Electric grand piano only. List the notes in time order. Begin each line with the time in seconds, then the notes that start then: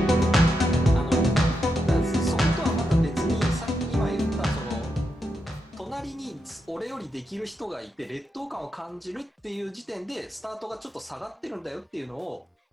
Already playing: G3 B3 E4 F#4
1.12 G3 B3 E4 F#4
1.89 G3 B3 E4 F#4
3.17 G3 B3 E4 F#4
3.94 G3 A3 D4 G4
5.22 G3 A3 D4 G4
5.99 G3 C4 D4 G4
7.27 G3 C4 D4 G4
7.53 G3 C4 D4 G4
7.65 G3 C4 D4 G4